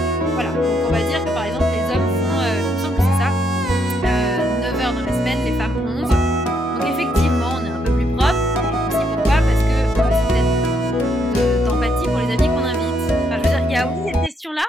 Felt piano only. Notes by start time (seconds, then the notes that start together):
Already playing: F#4
0.20 E4
0.54 C#4
1.59 B3
1.95 F#4
2.30 E4
2.64 C#4
3.69 B3
4.03 F#4
4.37 E4
4.72 C#4
5.75 B3
6.11 F#4
6.46 E4
6.79 C#4
7.85 B3
8.20 F#4
8.55 E4
8.90 C#4
9.95 B3
10.29 F#4
10.63 E4
11.00 C#4
12.05 B3
12.38 F#4
12.75 E4
13.09 C#4
14.13 B3